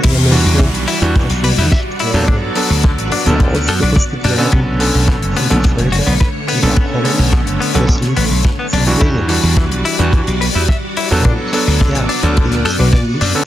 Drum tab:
CC |x---------------|----------------|----------------|----------------|
HH |x-o-xxoxxxo---o-|x-o--xoxxxo---o-|x-o-xxoxxxo-x-o-|x-o--xoxxxo-x-o-|
SD |----o-------o---|----o----o--o---|----o-------o---|----o----o--o---|
BD |o---o---o---o---|o---o---o---o---|o---o---o---o---|o---o---o---o---|

CC |----------------|----------------|
HH |x-o-xxoxxxo---o-|x-o-xxoxxxo-x-o-|
SD |----o-------o---|----o----o--o---|
BD |o---o---o---o---|o---o---o---o---|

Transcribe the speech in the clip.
er möchte, dass wir Licht werden, dass wir ausgerüstet werden für die Völker, die da kommen, das Licht zu sehen. Und ja, wir sollen Licht